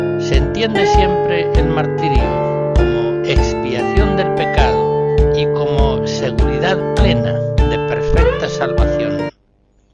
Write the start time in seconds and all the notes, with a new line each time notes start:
Already playing: G#2 D3 F4
0.34 D3, kick
0.62 E4
0.75 G#4
0.94 D3 F4, kick
1.55 D3 B3, kick
1.98 G#4
2.15 D2 D3 G3, kick
2.19 F4 A4
2.76 D3 F4, kick
3.36 A2 A4, kick
3.79 G4
3.97 D3 G3, kick
4.37 G4
4.58 D2 A4, kick
5.18 D3 G3, kick
5.78 A2, kick
6.18 F4
6.39 D3 G3, kick
6.80 A4
6.99 A#2, kick
7.58 D3 A4, kick
8.17 F3 D5, kick
8.60 F4
8.78 D3 D4, kick
9.19 A#4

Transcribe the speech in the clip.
se entiende siempre el martirio como expiación del pecado y como seguridad plena de perfecta salvación.